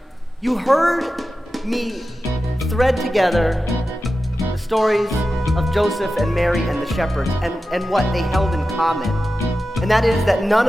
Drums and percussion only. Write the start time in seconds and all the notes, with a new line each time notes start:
0.47 snare
0.66 snare
1.01 snare
1.19 snare
1.54 snare
1.73 snare
1.90 crash
2.08 closed hi-hat
2.25 closed hi-hat
2.44 closed hi-hat
2.61 cross-stick, closed hi-hat
2.80 closed hi-hat
2.97 closed hi-hat
3.32 closed hi-hat
3.52 closed hi-hat
3.69 closed hi-hat
3.87 closed hi-hat
4.05 cross-stick, closed hi-hat
4.24 closed hi-hat
4.39 closed hi-hat
4.59 closed hi-hat
4.77 closed hi-hat, crash
4.95 closed hi-hat
5.12 closed hi-hat
5.48 kick, cross-stick, closed hi-hat
5.67 closed hi-hat
5.84 closed hi-hat
6.19 closed hi-hat
6.38 closed hi-hat
6.55 closed hi-hat
6.73 closed hi-hat
6.90 kick, cross-stick, closed hi-hat
7.10 closed hi-hat
7.26 closed hi-hat
7.45 closed hi-hat
7.62 closed hi-hat
7.81 closed hi-hat
7.99 closed hi-hat
8.34 kick, cross-stick, closed hi-hat
8.52 closed hi-hat
8.69 closed hi-hat
9.04 closed hi-hat
9.24 closed hi-hat
9.41 closed hi-hat
9.60 closed hi-hat
9.76 kick, cross-stick, closed hi-hat
9.95 closed hi-hat
10.12 closed hi-hat
10.31 closed hi-hat